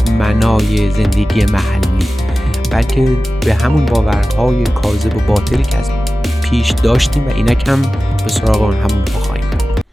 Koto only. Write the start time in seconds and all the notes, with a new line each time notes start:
Already playing: G3 C4 G4
0.07 F3
0.24 G4
0.42 G3
0.59 G3
0.77 G3
0.94 G3
1.12 G3
1.30 G4
1.48 G3
1.65 G3
1.83 C4
2.01 G3
2.18 F3
2.36 G4
2.54 G3
2.71 G3
2.89 F3
3.06 G4
3.24 G3
3.59 A#3
3.77 G3
3.95 G3
4.13 G4
4.30 G3
4.48 G3
4.66 C4
4.83 G3
5.01 F3
5.18 G4
5.36 G3
5.54 G3
5.71 A#3
5.89 G3
6.07 G3
6.24 G4
6.42 G3
6.60 G3
6.77 C4
6.95 G3
7.12 F3
7.30 G4
7.47 G3
7.65 G3
7.83 A#3
8.00 G3
8.18 G3
8.36 G4
8.53 G3
8.71 G3
8.89 C4
9.06 G3
9.24 F3
9.42 G4
9.60 G3
9.77 G3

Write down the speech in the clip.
منای زندگی محلی. بلکه به همون باورهای کاذب و باطلی که از پیش داشتیم و اینک هم به سراغ همونها خواهیم رفت.